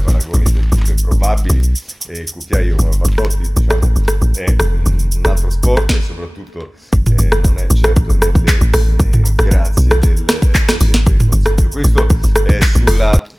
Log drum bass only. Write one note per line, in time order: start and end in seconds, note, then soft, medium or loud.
0.08 0.20 A1 medium
0.34 0.45 A1 medium
0.46 0.71 A1 medium
0.72 1.10 G#1 loud
1.11 1.48 G#1 medium
1.50 1.74 B1 medium
2.53 2.78 G#1 loud
2.79 3.04 G1 loud
3.05 3.54 G1 medium
3.56 3.81 A1 medium
3.82 3.95 A1 loud
3.96 4.21 G1 medium
4.22 4.34 A1 medium
4.47 4.59 A1 medium
4.60 4.85 F1 loud
4.86 5.23 F1 loud
5.25 5.62 F1 medium
5.63 5.88 G#1 medium
6.93 7.17 F#1 loud
7.19 7.68 F#1 loud
7.70 7.95 A1 loud
7.96 8.09 A1 loud
8.10 8.34 F#1 medium
8.35 8.47 A1 medium
8.61 8.73 A1 medium
8.74 8.98 A1 medium
9.00 9.37 G#1 loud
9.39 9.75 G#1 medium
9.77 10.02 B1 loud
10.81 11.05 G#1 loud
11.06 11.31 G1 loud
11.32 11.82 G1 loud
11.84 12.09 A1 medium
12.10 12.23 A1 loud
12.24 12.48 G1 medium
12.49 12.61 A1 loud
12.75 12.87 A1 medium
12.88 13.12 F1 loud
13.13 13.19 F1 loud